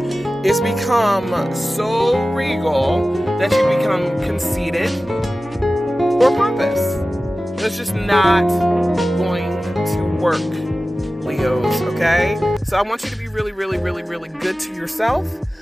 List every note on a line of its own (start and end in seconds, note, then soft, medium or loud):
0.00 0.60 C#3 medium
0.00 0.60 G#3 soft
0.00 0.61 C4 soft
0.00 0.11 D#4 medium
0.00 0.23 F4 medium
0.11 0.24 F#4 medium
0.25 0.49 G#4 medium
0.49 1.37 A#4 loud
0.61 0.97 G2 medium
0.61 1.35 G3 soft
0.61 0.85 A#3 soft
0.61 1.36 C#4 soft
0.86 1.35 A#3 soft
0.98 1.23 A2 medium
1.23 1.35 A#2 medium
1.36 2.10 C3 medium
1.36 2.10 E3 soft
1.36 1.61 A#3 soft
1.36 2.11 C#4 soft
1.36 1.99 G4 soft
1.62 2.11 A#3 soft
2.00 2.07 G4 medium
2.12 3.26 F2 medium
2.12 3.63 G#3 soft
2.12 2.37 C4 soft
2.12 2.84 G#4 medium
2.38 2.44 C4 soft
2.44 2.49 D4 medium
2.50 3.13 D#4 medium
2.75 3.64 C4 soft
2.89 3.26 F4 medium
3.15 3.27 F#4 medium
3.26 3.51 G#2 medium
3.26 3.51 G#4 medium
3.51 3.63 A#2 medium
3.51 5.08 C5 loud
3.63 4.01 C3 medium
3.63 4.27 D#3 soft
3.63 3.88 A#3 soft
3.63 4.41 D#4 soft
4.02 4.28 C#3 medium
4.28 4.41 D#3 medium
4.42 4.80 F2 medium
4.42 5.20 F3 soft
4.42 4.67 C4 soft
4.42 5.24 D#4 soft
4.68 5.20 C4 soft
4.80 5.07 F#2 medium
5.07 5.21 A2 medium
5.07 5.22 A4 medium
5.22 6.36 A#2 medium
5.22 6.74 A#3 soft
5.22 5.87 C#4 soft
5.22 5.61 G#4 medium
5.62 6.24 G#4 medium
5.87 6.74 C#4 soft
5.99 6.37 F4 medium
6.25 6.75 G#4 medium
6.37 6.62 A#2 medium
6.37 6.61 A#4 medium
6.61 6.75 G#2 medium
6.61 7.74 C#5 loud
6.75 7.88 F#2 medium
6.75 8.24 F#3 soft
6.75 7.00 G#3 soft
6.75 7.37 E4 soft
7.00 8.26 G#3 soft
7.38 8.24 E4 soft
7.88 8.13 G#2 medium
8.12 8.24 F#2 medium
8.12 8.24 G#4 loud
8.24 9.38 F2 medium
8.24 9.76 F3 soft
8.24 8.50 G#3 soft
8.24 8.89 D#4 soft
8.24 8.59 F4 medium
8.50 9.77 G#3 soft
8.61 8.98 F4 medium
8.89 9.78 D#4 medium
8.98 9.75 A#4 loud
9.39 9.63 F2 medium
9.63 9.75 F#2 medium
9.76 11.35 G#2 medium
9.76 11.37 D#3 medium
9.76 10.01 C4 soft
9.76 11.24 D#4 medium
9.76 11.26 G#4 medium
10.02 11.23 C4 soft
11.25 11.37 C4 soft
11.25 11.37 D#4 soft
11.25 11.37 F#4 soft
11.38 12.53 G#2 medium
11.38 11.63 D#3 soft
11.38 12.57 C4 soft
11.38 12.57 D#4 soft
11.38 11.63 F#4 medium
11.64 12.57 D#3 medium
11.64 11.77 G#4 medium
11.81 12.17 F#4 medium
12.18 12.41 G#4 medium
12.42 12.57 G#4 medium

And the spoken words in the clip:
is become so regal that you become conceited or pompous. That's just not going to work, Leos, okay? So I want you to be really, really, really, really good to yourself